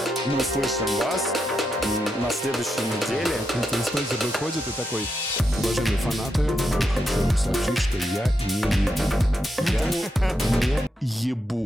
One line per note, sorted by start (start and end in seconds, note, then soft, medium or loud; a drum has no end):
0.00 4.44 G4 medium
0.00 4.44 C5 medium
0.00 2.68 F5 medium
0.00 4.44 A#5 medium
0.00 riser medium
0.06 0.12 F4 medium
0.06 snare medium
0.06 closed hi-hat soft
0.16 snare loud
0.16 closed hi-hat medium
0.16 tambourine medium
0.30 snare medium
0.39 snare medium
0.39 open hi-hat medium
0.39 tambourine medium
0.53 closed hi-hat medium
0.63 snare medium
0.63 closed hi-hat medium
0.63 tambourine medium
0.78 snare soft
0.87 open hi-hat loud
0.87 tambourine medium
1.01 1.23 G1 loud
1.01 snare medium
1.01 snare soft
1.11 snare loud
1.11 closed hi-hat medium
1.11 tambourine medium
1.25 1.46 G1 medium
1.25 closed hi-hat soft
1.35 snare medium
1.35 open hi-hat medium
1.35 tambourine medium
1.49 1.57 G1 loud
1.59 1.81 G1 medium
1.59 snare medium
1.59 closed hi-hat medium
1.59 tambourine medium
1.73 closed hi-hat soft
1.82 snare medium
1.82 open hi-hat loud
1.82 tambourine medium
1.96 closed hi-hat soft
2.06 2.29 G1 loud
2.06 snare medium
2.06 snare loud
2.06 closed hi-hat medium
2.06 tambourine medium
2.20 snare medium
2.29 snare medium
2.29 open hi-hat medium
2.29 tambourine medium
2.44 closed hi-hat soft
2.52 3.00 F1 loud
2.52 4.45 G5 medium
2.52 snare medium
2.52 closed hi-hat medium
2.52 tambourine medium
2.77 snare medium
2.77 open hi-hat loud
2.77 tambourine medium
2.92 snare soft
2.92 closed hi-hat medium
3.01 3.24 G1 loud
3.01 snare medium
3.01 closed hi-hat medium
3.01 tambourine medium
3.15 closed hi-hat soft
3.25 3.48 F1 medium
3.25 snare medium
3.25 open hi-hat loud
3.25 tambourine medium
3.49 3.85 G1 loud
3.49 snare medium
3.49 closed hi-hat medium
3.49 tambourine medium
3.63 snare medium
3.63 closed hi-hat soft
3.73 snare loud
3.73 open hi-hat loud
3.73 tambourine medium
3.87 snare medium
3.97 snare loud
3.97 closed hi-hat medium
3.97 tambourine medium
4.11 snare medium
4.21 snare loud
4.21 open hi-hat medium
4.21 tambourine medium
4.34 4.44 A#1 loud
4.34 snare medium
4.34 closed hi-hat soft
4.44 reverse cymbal medium
5.39 5.62 G1 medium
5.39 kick loud
5.39 closed hi-hat medium
5.39 tambourine medium
5.39 crash loud
5.39 impact medium
5.39 maracas medium
5.54 closed hi-hat medium
5.63 5.72 F4 medium
5.63 8.99 F5 medium
5.63 open hi-hat loud
5.63 tambourine medium
5.63 maracas medium
5.77 5.84 F4 medium
5.77 cross-stick medium
5.77 closed hi-hat soft
5.77 maracas soft
5.87 6.10 G1 loud
5.87 kick loud
5.87 snare loud
5.87 clap loud
5.87 closed hi-hat medium
5.87 tambourine medium
5.87 maracas soft
6.01 snare medium
6.01 closed hi-hat medium
6.01 maracas soft
6.11 open hi-hat medium
6.11 tambourine medium
6.11 maracas medium
6.25 closed hi-hat soft
6.25 maracas soft
6.34 6.81 F1 loud
6.34 kick loud
6.34 closed hi-hat medium
6.34 tambourine medium
6.34 maracas soft
6.49 6.55 F4 medium
6.49 closed hi-hat medium
6.58 6.68 F4 medium
6.58 open hi-hat loud
6.58 tambourine medium
6.58 maracas loud
6.72 6.87 G4 medium
6.72 closed hi-hat soft
6.72 maracas soft
6.82 7.05 G1 loud
6.82 kick loud
6.82 snare loud
6.82 clap loud
6.82 closed hi-hat medium
6.82 tambourine medium
6.82 maracas soft
6.96 cross-stick medium
6.96 snare soft
6.96 closed hi-hat medium
6.96 maracas soft
7.06 7.29 F1 medium
7.06 open hi-hat medium
7.06 tambourine medium
7.06 maracas medium
7.20 closed hi-hat soft
7.20 maracas soft
7.30 7.66 G1 loud
7.30 kick loud
7.30 closed hi-hat medium
7.30 tambourine medium
7.30 maracas medium
7.44 closed hi-hat medium
7.54 7.63 F4 medium
7.54 open hi-hat loud
7.54 tambourine medium
7.54 maracas medium
7.68 7.74 F4 medium
7.68 cross-stick medium
7.68 maracas soft
7.77 kick loud
7.77 snare loud
7.77 clap loud
7.77 closed hi-hat medium
7.77 tambourine medium
7.77 maracas medium
7.91 snare medium
7.91 closed hi-hat soft
7.91 maracas soft
8.01 clap soft
8.01 open hi-hat medium
8.01 tambourine medium
8.01 maracas loud
8.15 closed hi-hat soft
8.15 maracas soft
8.25 kick loud
8.25 closed hi-hat medium
8.25 tambourine medium
8.25 maracas medium
8.39 snare soft
8.39 closed hi-hat medium
8.49 open hi-hat loud
8.49 tambourine medium
8.49 maracas medium
8.63 8.85 G1 loud
8.63 snare soft
8.63 closed hi-hat soft
8.63 maracas soft
8.73 kick loud
8.73 snare loud
8.73 clap loud
8.73 closed hi-hat medium
8.73 tambourine medium
8.73 maracas medium
8.87 9.08 G1 medium
8.87 10.87 G5 medium
8.87 cross-stick medium
8.87 closed hi-hat medium
8.87 closed hi-hat soft
8.87 maracas soft
8.97 open hi-hat loud
8.97 tambourine medium
8.97 maracas loud
9.10 9.19 G1 medium
9.10 maracas soft
9.20 9.43 G1 loud
9.20 kick loud
9.20 closed hi-hat medium
9.20 tambourine medium
9.20 maracas medium
9.34 closed hi-hat medium
9.44 open hi-hat loud
9.44 tambourine medium
9.44 maracas loud
9.58 cross-stick medium
9.58 closed hi-hat soft
9.58 maracas soft
9.68 9.90 G1 loud
9.68 kick loud
9.68 snare loud
9.68 clap loud
9.68 closed hi-hat medium
9.68 tambourine medium
9.68 maracas soft
9.81 snare medium
9.81 closed hi-hat soft
9.81 maracas soft
9.92 open hi-hat loud
9.92 tambourine medium
9.92 maracas loud
10.06 closed hi-hat soft
10.06 maracas soft
10.16 10.62 F1 loud
10.16 kick loud
10.16 closed hi-hat medium
10.16 tambourine medium
10.16 maracas medium
10.30 closed hi-hat medium
10.39 snare loud
10.39 open hi-hat loud
10.39 tambourine medium
10.39 maracas medium
10.53 snare soft
10.53 closed hi-hat soft
10.53 maracas soft
10.63 10.86 G1 loud
10.63 kick loud
10.63 clap loud
10.63 closed hi-hat medium
10.63 tambourine medium
10.63 maracas medium
10.77 cross-stick medium
10.77 closed hi-hat medium
10.77 closed hi-hat soft
10.77 maracas soft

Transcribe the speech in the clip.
мы слышим вас на следующей неделе. Фил Спенсер выходит и такой, уважаемые фанаты, хочу вам сообщить, что я не ебу. Я ну, не ебу.